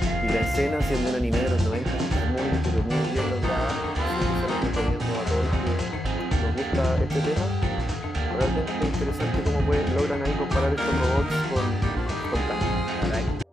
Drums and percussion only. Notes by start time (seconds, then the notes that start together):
0.02 kick, closed hi-hat, claves, shekere
0.29 snare, closed hi-hat, claves
0.42 kick, closed hi-hat, shekere
0.54 closed hi-hat, shekere
0.81 kick, open hi-hat, claves, shekere
0.94 shekere
1.06 closed hi-hat, shekere
1.32 kick, snare, closed hi-hat, claves, shekere
1.46 snare, closed hi-hat, shekere
1.59 kick, closed hi-hat, shekere
1.73 snare, claves
1.86 snare, shekere
1.99 snare, shekere
2.11 kick, ride bell, claves, shekere
2.37 snare, ride bell, claves, shekere
2.52 snare
2.64 ride bell, shekere
2.78 kick
2.90 open hi-hat, claves, shekere
3.04 ride bell
3.15 ride bell, shekere
3.42 kick, ride bell, claves, shekere
3.59 snare
3.69 snare, ride bell, shekere
3.84 claves
3.95 ride bell, shekere
4.21 kick, ride bell, claves, shekere
4.48 snare, ride bell, claves, shekere
4.62 snare, ride bell
4.73 ride bell, shekere
4.88 kick
5.00 open hi-hat, claves, shekere
5.15 ride bell
5.27 ride bell, shekere
5.42 snare
5.53 kick, ride bell, claves, shekere
5.67 snare, ride bell
5.79 ride bell, shekere
5.93 claves
6.06 ride bell, shekere
6.31 kick, ride bell, claves, shekere
6.58 ride bell, claves, shekere
6.73 snare
6.84 ride bell, shekere
6.98 kick
7.10 open hi-hat, claves, shekere
7.24 ride bell
7.36 ride bell, shekere
7.63 kick, ride bell, claves, shekere
7.78 snare
7.89 ride bell, shekere
8.03 claves
8.15 ride bell, shekere
8.41 kick, ride bell, claves, shekere
8.67 ride bell, claves, shekere
8.82 snare, ride bell
8.93 ride bell, shekere
9.20 snare, ride bell, claves, shekere
9.34 kick, snare, ride bell
9.45 ride bell, shekere
9.60 kick
9.72 kick, snare, ride bell, claves, shekere
9.87 snare, ride bell
9.98 snare, ride bell, shekere
10.13 claves
10.25 ride bell, shekere
10.50 kick, ride bell, claves, shekere
10.78 snare, ride bell, claves, shekere
10.92 snare
11.03 ride bell, shekere
11.18 kick
11.30 open hi-hat, claves, shekere
11.44 ride bell
11.56 ride bell, shekere
11.82 kick, ride bell, claves, shekere
12.09 ride bell, shekere
12.24 claves
12.35 snare, ride bell, shekere
12.61 kick, ride bell, claves, shekere
12.88 ride bell, claves, shekere
13.02 snare, ride bell
13.14 ride bell, shekere
13.28 kick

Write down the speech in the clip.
Y la escena, siendo un anime de los 90, está muy, pero muy bien lograda, así que se las recomiendo a todos los que nos gusta este tema. Realmente interesante cómo puede- logran ahí comparar estos robots con, con tanques. Saraki.